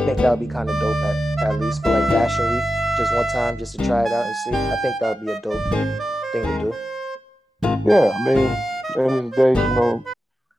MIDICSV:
0, 0, Header, 1, 4, 480
1, 0, Start_track
1, 0, Key_signature, 0, "major"
1, 0, Tempo, 481155
1, 1843, Time_signature, 4, 2, 24, 8
1, 3775, Key_signature, -3, "minor"
1, 10113, End_track
2, 0, Start_track
2, 0, Title_t, "Bandoneon"
2, 0, Program_c, 0, 23
2, 671, Note_on_c, 0, 74, 94
2, 1337, Note_off_c, 0, 74, 0
2, 1371, Note_on_c, 0, 76, 93
2, 1424, Note_off_c, 0, 76, 0
2, 1495, Note_on_c, 0, 72, 79
2, 1546, Note_off_c, 0, 72, 0
2, 1607, Note_on_c, 0, 74, 89
2, 1713, Note_off_c, 0, 74, 0
2, 1833, Note_on_c, 0, 76, 95
2, 3487, Note_off_c, 0, 76, 0
2, 4041, Note_on_c, 0, 80, 86
2, 4481, Note_off_c, 0, 80, 0
2, 4522, Note_on_c, 0, 79, 88
2, 4961, Note_off_c, 0, 79, 0
2, 5017, Note_on_c, 0, 77, 76
2, 5118, Note_off_c, 0, 77, 0
2, 5259, Note_on_c, 0, 75, 79
2, 5359, Note_off_c, 0, 75, 0
2, 5488, Note_on_c, 0, 74, 78
2, 5724, Note_off_c, 0, 74, 0
2, 5729, Note_on_c, 0, 72, 75
2, 5964, Note_off_c, 0, 72, 0
2, 5979, Note_on_c, 0, 74, 78
2, 6209, Note_off_c, 0, 74, 0
2, 6209, Note_on_c, 0, 72, 72
2, 6421, Note_off_c, 0, 72, 0
2, 6444, Note_on_c, 0, 70, 72
2, 6547, Note_off_c, 0, 70, 0
2, 6697, Note_on_c, 0, 72, 68
2, 7127, Note_off_c, 0, 72, 0
2, 7873, Note_on_c, 0, 79, 94
2, 8310, Note_off_c, 0, 79, 0
2, 8342, Note_on_c, 0, 77, 96
2, 8782, Note_off_c, 0, 77, 0
2, 8816, Note_on_c, 0, 75, 82
2, 8922, Note_off_c, 0, 75, 0
2, 9059, Note_on_c, 0, 74, 82
2, 9165, Note_off_c, 0, 74, 0
2, 9299, Note_on_c, 0, 72, 78
2, 9405, Note_off_c, 0, 72, 0
2, 9547, Note_on_c, 0, 71, 81
2, 9762, Note_off_c, 0, 71, 0
2, 9785, Note_on_c, 0, 72, 75
2, 9890, Note_off_c, 0, 72, 0
2, 10034, Note_on_c, 0, 71, 69
2, 10113, Note_off_c, 0, 71, 0
2, 10113, End_track
3, 0, Start_track
3, 0, Title_t, "Nylon-string guitar"
3, 0, Program_c, 1, 24
3, 0, Note_on_c, 1, 50, 68
3, 0, Note_on_c, 1, 55, 72
3, 0, Note_on_c, 1, 59, 76
3, 0, Note_on_c, 1, 67, 75
3, 101, Note_off_c, 1, 50, 0
3, 104, Note_off_c, 1, 55, 0
3, 106, Note_off_c, 1, 59, 0
3, 109, Note_off_c, 1, 67, 0
3, 181, Note_on_c, 1, 50, 80
3, 186, Note_on_c, 1, 55, 82
3, 189, Note_on_c, 1, 59, 83
3, 197, Note_on_c, 1, 67, 85
3, 264, Note_off_c, 1, 50, 0
3, 266, Note_off_c, 1, 55, 0
3, 268, Note_off_c, 1, 59, 0
3, 272, Note_off_c, 1, 67, 0
3, 1846, Note_on_c, 1, 48, 64
3, 1848, Note_on_c, 1, 55, 66
3, 1851, Note_on_c, 1, 52, 66
3, 1855, Note_on_c, 1, 62, 73
3, 1860, Note_on_c, 1, 64, 77
3, 2012, Note_off_c, 1, 48, 0
3, 2013, Note_off_c, 1, 55, 0
3, 2015, Note_off_c, 1, 52, 0
3, 2017, Note_off_c, 1, 62, 0
3, 2019, Note_off_c, 1, 64, 0
3, 2088, Note_on_c, 1, 48, 76
3, 2098, Note_on_c, 1, 52, 86
3, 2098, Note_on_c, 1, 55, 91
3, 2102, Note_on_c, 1, 62, 91
3, 2103, Note_on_c, 1, 64, 90
3, 2174, Note_off_c, 1, 48, 0
3, 2179, Note_off_c, 1, 52, 0
3, 2179, Note_off_c, 1, 55, 0
3, 2181, Note_off_c, 1, 62, 0
3, 2182, Note_off_c, 1, 64, 0
3, 3776, Note_on_c, 1, 48, 72
3, 3777, Note_on_c, 1, 51, 75
3, 3783, Note_on_c, 1, 60, 79
3, 3785, Note_on_c, 1, 55, 77
3, 3789, Note_on_c, 1, 67, 84
3, 3866, Note_off_c, 1, 48, 0
3, 3866, Note_off_c, 1, 51, 0
3, 3869, Note_off_c, 1, 60, 0
3, 3870, Note_off_c, 1, 55, 0
3, 3872, Note_off_c, 1, 67, 0
3, 4505, Note_on_c, 1, 48, 45
3, 4510, Note_on_c, 1, 51, 50
3, 4516, Note_on_c, 1, 55, 56
3, 4516, Note_on_c, 1, 60, 52
3, 4518, Note_on_c, 1, 67, 59
3, 4673, Note_off_c, 1, 48, 0
3, 4675, Note_off_c, 1, 51, 0
3, 4678, Note_off_c, 1, 55, 0
3, 4678, Note_off_c, 1, 60, 0
3, 4680, Note_off_c, 1, 67, 0
3, 5705, Note_on_c, 1, 51, 81
3, 5706, Note_on_c, 1, 56, 79
3, 5709, Note_on_c, 1, 60, 79
3, 5713, Note_on_c, 1, 68, 87
3, 5794, Note_off_c, 1, 51, 0
3, 5795, Note_off_c, 1, 56, 0
3, 5797, Note_off_c, 1, 60, 0
3, 5798, Note_off_c, 1, 68, 0
3, 6414, Note_on_c, 1, 51, 54
3, 6419, Note_on_c, 1, 56, 54
3, 6424, Note_on_c, 1, 60, 57
3, 6429, Note_on_c, 1, 68, 61
3, 6587, Note_off_c, 1, 51, 0
3, 6590, Note_off_c, 1, 56, 0
3, 6593, Note_off_c, 1, 60, 0
3, 6595, Note_off_c, 1, 68, 0
3, 7612, Note_on_c, 1, 48, 73
3, 7615, Note_on_c, 1, 51, 77
3, 7616, Note_on_c, 1, 56, 83
3, 7619, Note_on_c, 1, 60, 86
3, 7620, Note_on_c, 1, 65, 90
3, 7705, Note_off_c, 1, 48, 0
3, 7706, Note_off_c, 1, 51, 0
3, 7707, Note_off_c, 1, 56, 0
3, 7708, Note_off_c, 1, 60, 0
3, 7709, Note_off_c, 1, 65, 0
3, 8324, Note_on_c, 1, 48, 55
3, 8328, Note_on_c, 1, 56, 59
3, 8331, Note_on_c, 1, 51, 54
3, 8335, Note_on_c, 1, 60, 58
3, 8339, Note_on_c, 1, 65, 58
3, 8497, Note_off_c, 1, 48, 0
3, 8500, Note_off_c, 1, 56, 0
3, 8501, Note_off_c, 1, 51, 0
3, 8503, Note_off_c, 1, 60, 0
3, 8505, Note_off_c, 1, 65, 0
3, 9528, Note_on_c, 1, 47, 79
3, 9533, Note_on_c, 1, 55, 89
3, 9534, Note_on_c, 1, 50, 77
3, 9541, Note_on_c, 1, 59, 80
3, 9543, Note_on_c, 1, 67, 82
3, 9618, Note_off_c, 1, 47, 0
3, 9621, Note_off_c, 1, 50, 0
3, 9621, Note_off_c, 1, 55, 0
3, 9625, Note_off_c, 1, 59, 0
3, 9626, Note_off_c, 1, 67, 0
3, 10113, End_track
4, 0, Start_track
4, 0, Title_t, "Upright bass"
4, 0, Program_c, 2, 32
4, 0, Note_on_c, 2, 31, 63
4, 133, Note_off_c, 2, 31, 0
4, 172, Note_on_c, 2, 38, 93
4, 1761, Note_off_c, 2, 38, 0
4, 1844, Note_on_c, 2, 36, 64
4, 2044, Note_off_c, 2, 36, 0
4, 2079, Note_on_c, 2, 31, 89
4, 3688, Note_off_c, 2, 31, 0
4, 3772, Note_on_c, 2, 36, 79
4, 3977, Note_off_c, 2, 36, 0
4, 4498, Note_on_c, 2, 31, 57
4, 4703, Note_off_c, 2, 31, 0
4, 5526, Note_on_c, 2, 29, 47
4, 5571, Note_off_c, 2, 29, 0
4, 5577, Note_on_c, 2, 30, 54
4, 5635, Note_off_c, 2, 30, 0
4, 5641, Note_on_c, 2, 31, 65
4, 5691, Note_off_c, 2, 31, 0
4, 5697, Note_on_c, 2, 32, 87
4, 5903, Note_off_c, 2, 32, 0
4, 6412, Note_on_c, 2, 39, 56
4, 6620, Note_off_c, 2, 39, 0
4, 7606, Note_on_c, 2, 32, 92
4, 7813, Note_off_c, 2, 32, 0
4, 8327, Note_on_c, 2, 32, 62
4, 8532, Note_off_c, 2, 32, 0
4, 9523, Note_on_c, 2, 31, 86
4, 9728, Note_off_c, 2, 31, 0
4, 10113, End_track
0, 0, End_of_file